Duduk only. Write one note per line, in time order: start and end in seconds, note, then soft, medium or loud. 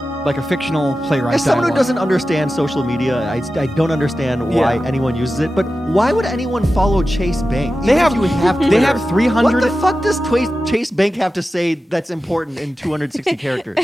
0.02 1.67 C#4 medium
1.66 2.23 B3 medium
2.21 3.59 C#4 medium
3.85 4.40 A#3 medium
4.38 4.94 B3 medium
4.93 5.52 A#3 medium
5.50 6.34 B3 medium
7.19 7.75 A#3 medium
7.74 8.87 C#4 medium
8.85 10.75 D#4 medium